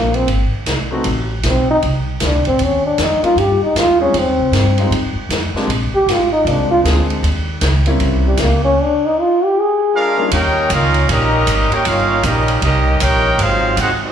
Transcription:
Already playing: A#1 A#3
0.14 C4, ride
0.28 G#1, ride
0.51 muted upright bass stroke
0.66 C2, snare, hi-hat pedal, ride
0.91 A3 B3 C4 D#4 F#4
1.04 A1, ride
1.43 B1, snare, hi-hat pedal, ride
1.50 C4
1.70 D#4
1.82 C2, ride
2.20 D2, snare, hi-hat pedal, ride
2.26 D4
2.34 C2
2.45 A1 C4, ride
2.59 D#2, ride
2.64 C#4
2.86 D4
2.98 F2, snare, hi-hat pedal, ride
3.02 D#4
3.23 G3 A#3 C#4 D#4 F4, muted upright bass stroke, ride
3.36 G2 G4, ride
3.61 D#4, muted upright bass stroke
3.75 D#2, snare, hi-hat pedal, ride
3.79 F4
3.99 G3 G#3 C4 C#4 D#4 G#4
4.13 F2, ride
4.18 C4
4.26 D#2
4.39 C2
4.52 G2, snare, hi-hat pedal, ride
4.78 G3 G#3 C4 D#4 F4, ride
4.90 G#2, ride
5.15 muted upright bass stroke
5.29 F2, snare, hi-hat pedal, ride
5.53 G#3 A#3 C4 D4 G4, muted upright bass stroke, snare
5.67 A#1, ride
5.93 G4, muted upright bass stroke
6.06 G#1, snare, hi-hat pedal, ride
6.12 F4
6.32 D#4
6.45 C2 G#3 A#3 C4 D4 F4, ride
6.70 F4, muted upright bass stroke
6.83 D2 G#3 A#3 C4 D4 G#4, snare, hi-hat pedal, ride
7.10 ride
7.23 D#2, ride
7.61 C#2, snare, hi-hat pedal, ride
7.86 G3 A#3 C4 C#4 E4, ride
8.00 C2, ride
8.28 G3
8.37 C#2, snare, hi-hat pedal, ride
8.42 A#3
8.64 C#4
8.83 D4
9.05 D#4
9.21 F4
9.44 G4
9.59 G#4
9.92 G#3 D4 F4 G#4 A#4 F5
10.17 G3 A#3 C#4 D#4 F4
10.31 D#2 A#3 C#4 D#4 G4 A#4 C#5 G5, ride
10.70 C#2 A#3 C#4 D#4 F4 A#4 C#5 F5, hi-hat pedal, ride
10.94 ride
11.09 A#1 G3 A#3 C#4 D#4 G4 A#4 D#5, ride
11.47 G#1, hi-hat pedal, ride
11.72 A#3 C#4 D#4 G4 A#4 C#5 G5, muted upright bass stroke, ride
11.85 G1 A#3 C#4 D#4 F4 A#4 C#5 F5, ride
12.23 A#1 G3 A#3 C#4 D#4 G4 A#4 D#5, hi-hat pedal, ride
12.48 ride
12.62 C2 G3 A#3 C#4 D#4 G4 A#4 D#5, ride
13.00 A#1 A#3 C#4 D#4 G4 A#4 C#5 G5, hi-hat pedal, ride
13.38 G#1 F#3 C4 D#4 F4 G#4 C5 F5, ride
13.77 G#2 C4 D#4 F#4, hi-hat pedal, ride
13.81 D#4 G#4 C5 F#5
14.02 F#3 C4 D#4 F#4 G#4 D#5

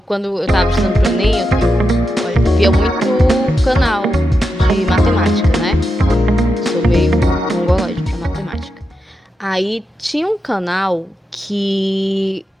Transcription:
0.48 F1 C4 F4 G#4 C5 D#5, kick, closed hi-hat, tambourine
0.77 G#3, snare, closed hi-hat, tambourine
0.95 G#1, muted clean electric guitar stroke, kick, closed hi-hat
1.05 A#3, muted fingered electric bass stroke, snare, clap, closed hi-hat, tambourine
1.23 G#1 D#5, muted clean electric guitar stroke
1.33 F5, open hi-hat, tambourine
1.51 C2 C4 F4 G#4 C5 D#5 G#5, kick, closed hi-hat
1.61 A#1 A#3 F4 G#4 D5, muted clean electric guitar stroke, closed hi-hat, tambourine
1.80 G#3
1.89 A#3, closed hi-hat, tambourine
2.08 closed hi-hat
2.17 snare, clap, closed hi-hat, tambourine
2.36 A#2 A#3, kick
2.45 D#2 A#3 D#4 F#4 C#5, muted clean electric guitar stroke, open hi-hat
2.64 A#3, closed hi-hat
2.73 C#4 D#4 F#4 A#4 C#5, kick, closed hi-hat, tambourine
3.01 G#3, snare, closed hi-hat, tambourine
3.19 D#2, muted clean electric guitar stroke, kick, closed hi-hat
3.30 A#3, muted fingered electric bass stroke, snare, clap, closed hi-hat, tambourine
3.48 D#3, muted clean electric guitar stroke
3.57 kick, open hi-hat, tambourine
3.75 D#2 C#4 D#4 F#4 A#4 C#5, kick, closed hi-hat
3.85 muted clean electric guitar stroke, closed hi-hat, tambourine
4.04 A#3
4.13 D#2 C#4, closed hi-hat, tambourine
4.32 kick, closed hi-hat
4.41 muted fingered electric bass stroke, muted clean electric guitar stroke, snare, clap, closed hi-hat, tambourine
4.59 C#2 D#4 F#4 A#4 C#5, kick
4.70 G#3, open hi-hat
4.87 E2 A#3 D#4 F#4 A#4 C#5, closed hi-hat
4.97 F2 G#3 C4 D#4 F4 G#4 C5, kick, closed hi-hat, tambourine
5.26 G#3, snare, closed hi-hat, tambourine
5.44 D#2, muted clean electric guitar stroke, kick, closed hi-hat
5.54 A#3, muted fingered electric bass stroke, snare, clap, closed hi-hat, tambourine
5.73 D#2, muted clean electric guitar stroke
5.82 open hi-hat, tambourine
6.00 F2 C4 D#4 F4 G#4 C5, kick, closed hi-hat
6.10 A#1 G#3 D4 F4 A#4, muted clean electric guitar stroke, closed hi-hat, tambourine
6.28 G#3
6.38 A#3, closed hi-hat, tambourine
6.57 closed hi-hat
6.66 snare, clap, closed hi-hat, tambourine
6.85 A#2 A#3, kick
6.93 D#2 F#3 C#4 D#4 A#4, muted clean electric guitar stroke, open hi-hat
7.12 A#3, closed hi-hat
7.22 C#4 D#4 F#4 A#4, kick, closed hi-hat, tambourine
7.50 G#3, snare, closed hi-hat, tambourine
7.68 D#2, muted clean electric guitar stroke, kick, closed hi-hat
7.78 A#3, muted fingered electric bass stroke, snare, clap, closed hi-hat, tambourine
7.97 D#3, muted clean electric guitar stroke
8.06 A#5, kick, open hi-hat, tambourine
8.24 D#2 C#4 D#4 F#4 A#4, kick, closed hi-hat
8.34 D#3 G#5, muted clean electric guitar stroke, closed hi-hat, tambourine
8.53 D#2 A#3
8.62 C#4, closed hi-hat, tambourine
8.81 D#2, kick, closed hi-hat
8.90 C#2 F#5, muted clean electric guitar stroke, closed hi-hat, high tom
9.08 D#2 C#4 D#4 F#4 A#4 G#5
9.18 G#3 C#5 F#5, mid tom, open hi-hat
9.36 D#2 A#3 C#4 D#4 F#4 A#4 D#5, closed hi-hat, floor tom

